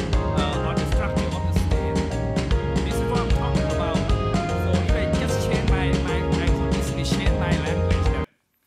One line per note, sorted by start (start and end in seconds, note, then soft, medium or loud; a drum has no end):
0.00 0.15 G#1 medium
0.00 0.91 C#3 medium
0.00 0.89 F3 medium
0.00 0.13 G#3 medium
0.00 0.12 A#3 medium
0.13 0.47 D#2 medium
0.13 0.73 D#3 medium
0.13 1.70 G#3 medium
0.13 0.41 D#4 medium
0.13 1.70 D#4 medium
0.13 0.37 D#4 medium
0.13 0.42 F4 medium
0.13 0.42 G#4 medium
0.13 0.37 C5 medium
0.13 0.42 C#5 medium
0.13 kick loud
0.13 closed hi-hat medium
0.37 0.53 C#4 medium
0.37 0.52 A#4 medium
0.37 snare loud
0.37 closed hi-hat medium
0.52 0.74 C2 medium
0.52 0.91 C4 medium
0.52 0.81 D#4 medium
0.52 0.81 F4 medium
0.52 0.81 G#4 medium
0.52 0.91 G#4 medium
0.52 0.81 C5 medium
0.52 closed hi-hat medium
0.77 0.90 C#2 medium
0.77 snare loud
0.77 closed hi-hat medium
0.92 1.26 D#2 loud
0.92 1.53 D#3 medium
0.92 1.71 D#3 medium
0.92 1.21 C4 medium
0.92 1.71 C4 medium
0.92 1.21 D#4 medium
0.92 1.21 G#4 medium
0.92 1.17 C5 medium
0.92 kick loud
0.92 closed hi-hat medium
1.17 1.32 D#5 soft
1.17 1.31 C6 medium
1.17 snare medium
1.17 closed hi-hat medium
1.31 1.66 F2 medium
1.31 1.55 A#5 medium
1.31 closed hi-hat medium
1.56 1.94 C5 soft
1.56 1.94 G#5 medium
1.56 kick medium
1.56 snare loud
1.56 closed hi-hat medium
1.71 2.05 D#2 medium
1.71 2.32 D#3 medium
1.71 2.51 D#3 medium
1.71 2.51 G3 medium
1.71 4.08 A#3 medium
1.71 2.00 C#4 medium
1.71 2.51 C#4 medium
1.71 2.00 D#4 medium
1.71 2.00 G4 medium
1.71 2.00 A#4 medium
1.71 kick loud
1.71 closed hi-hat medium
1.96 snare medium
1.96 closed hi-hat medium
2.10 2.32 A#1 medium
2.10 2.39 C#4 medium
2.10 2.39 D#4 medium
2.10 2.40 G4 medium
2.10 2.40 C#5 medium
2.10 closed hi-hat medium
2.36 2.49 C2 medium
2.36 snare medium
2.36 closed hi-hat medium
2.50 2.90 C#2 medium
2.50 3.11 C#3 medium
2.50 3.30 F3 medium
2.50 4.86 G#3 medium
2.50 4.87 G#3 medium
2.50 4.08 A#3 soft
2.50 2.79 C#4 medium
2.50 4.08 C#4 medium
2.50 2.79 F4 medium
2.50 4.08 G#4 medium
2.50 2.80 G#4 medium
2.50 2.80 A#4 medium
2.50 kick loud
2.50 closed hi-hat medium
2.76 snare medium
2.76 closed hi-hat medium
2.90 3.24 A#1 medium
2.90 3.32 A#3 medium
2.90 3.19 C#4 medium
2.90 3.19 F4 medium
2.90 3.19 G#4 medium
2.90 3.20 A#4 medium
2.90 closed hi-hat medium
3.15 snare loud
3.15 closed hi-hat medium
3.30 3.64 C#2 medium
3.30 3.91 C#3 medium
3.30 4.09 E3 medium
3.30 3.59 C#4 medium
3.30 3.59 E4 medium
3.30 3.59 G#4 medium
3.30 3.59 A#4 medium
3.30 kick loud
3.30 closed hi-hat medium
3.55 3.84 D#4 medium
3.55 snare loud
3.55 closed hi-hat medium
3.69 3.91 E1 medium
3.69 3.98 C#4 medium
3.69 3.98 E4 medium
3.69 3.99 G#4 medium
3.69 3.99 A#4 medium
3.69 closed hi-hat medium
3.82 4.10 E4 medium
3.94 4.07 G1 medium
3.94 snare medium
3.94 closed hi-hat medium
4.09 4.43 G#1 medium
4.09 4.70 G#2 medium
4.09 5.66 D#3 medium
4.09 4.88 D#3 medium
4.09 4.88 C4 medium
4.09 4.38 C4 medium
4.09 4.88 C4 medium
4.09 4.38 D#4 medium
4.09 4.38 F#4 medium
4.09 4.35 G#4 medium
4.09 4.88 G#4 medium
4.09 4.38 G#4 medium
4.09 kick loud
4.09 closed hi-hat medium
4.34 4.74 F4 loud
4.34 snare loud
4.34 closed hi-hat medium
4.49 4.83 F2 medium
4.49 4.77 C4 medium
4.49 4.78 D#4 medium
4.49 4.78 F#4 medium
4.49 4.78 A#4 medium
4.49 closed hi-hat medium
4.73 snare loud
4.73 closed hi-hat medium
4.87 5.30 D#2 medium
4.87 5.26 D#3 medium
4.87 5.29 D#3 medium
4.87 5.27 A#3 medium
4.87 5.67 A#3 medium
4.87 5.27 C#4 medium
4.87 5.18 C#4 medium
4.87 5.28 C#4 medium
4.87 5.15 D#4 medium
4.87 5.18 D#4 medium
4.87 5.27 F#4 medium
4.87 5.18 F#4 medium
4.87 5.18 A#4 medium
4.87 kick loud
4.87 closed hi-hat medium
5.13 5.27 C4 medium
5.13 snare loud
5.13 closed hi-hat medium
5.27 5.50 G#1 medium
5.27 5.65 G#2 medium
5.27 7.24 G#3 medium
5.27 5.67 G#3 medium
5.27 5.65 A#3 medium
5.27 5.67 C4 medium
5.27 5.58 C4 medium
5.27 5.57 C4 medium
5.27 5.68 C4 medium
5.27 5.67 F#4 medium
5.27 5.57 F#4 medium
5.27 5.57 G#4 medium
5.27 5.57 A#4 medium
5.27 closed hi-hat medium
5.53 5.66 C2 medium
5.53 snare medium
5.53 closed hi-hat medium
5.66 6.02 C#2 loud
5.66 6.29 C#3 medium
5.66 6.46 F3 medium
5.66 6.47 F3 medium
5.66 8.03 G#3 medium
5.66 7.24 A#3 medium
5.66 7.25 A#3 medium
5.66 6.46 C#4 medium
5.66 7.25 C#4 medium
5.66 5.97 C#4 medium
5.66 5.97 F4 medium
5.66 7.24 G#4 medium
5.66 5.97 G#4 medium
5.66 5.97 A#4 medium
5.66 kick loud
5.66 closed hi-hat medium
5.93 snare medium
5.93 closed hi-hat medium
6.08 6.42 D#2 medium
6.08 6.36 C#4 medium
6.08 6.36 F4 medium
6.08 6.36 G#4 medium
6.08 6.37 A#4 medium
6.08 closed hi-hat medium
6.32 snare loud
6.32 closed hi-hat medium
6.47 6.81 C#2 loud
6.47 7.08 C#3 medium
6.47 7.25 E3 medium
6.47 7.26 E3 medium
6.47 6.76 C#4 medium
6.47 7.26 C#4 medium
6.47 6.76 E4 medium
6.47 6.76 G#4 medium
6.47 6.76 A#4 medium
6.47 kick loud
6.47 closed hi-hat medium
6.72 snare medium
6.72 closed hi-hat medium
6.87 7.21 C2 medium
6.87 7.10 E4 medium
6.87 7.10 C#5 medium
6.87 closed hi-hat medium
7.11 7.49 C#4 medium
7.11 7.49 A#4 medium
7.11 snare loud
7.11 closed hi-hat medium
7.26 7.60 D#2 loud
7.26 8.05 C3 medium
7.26 8.24 D#3 medium
7.26 8.05 D#3 medium
7.26 7.87 D#3 medium
7.26 8.05 G#3 medium
7.26 7.55 C4 medium
7.26 8.05 C4 medium
7.26 8.05 D#4 soft
7.26 7.55 D#4 medium
7.26 8.24 D#4 medium
7.26 8.05 G#4 medium
7.26 7.55 G#4 medium
7.26 7.55 C5 medium
7.26 kick loud
7.26 closed hi-hat medium
7.52 snare loud
7.52 closed hi-hat medium
7.66 8.00 F2 medium
7.66 7.95 C4 medium
7.66 7.95 D#4 medium
7.66 7.95 G#4 medium
7.66 7.95 A#4 medium
7.66 closed hi-hat medium
7.91 8.06 C4 medium
7.91 8.05 G#4 medium
7.91 kick medium
7.91 snare medium
7.91 closed hi-hat medium
8.05 8.24 D#2 medium
8.05 8.24 D#3 medium
8.05 8.24 G3 medium
8.05 8.24 A#3 medium
8.05 8.24 C#4 medium
8.05 8.24 D#4 medium
8.05 8.24 G4 medium
8.05 8.24 A#4 medium
8.05 8.24 C5 medium
8.05 kick loud
8.05 closed hi-hat medium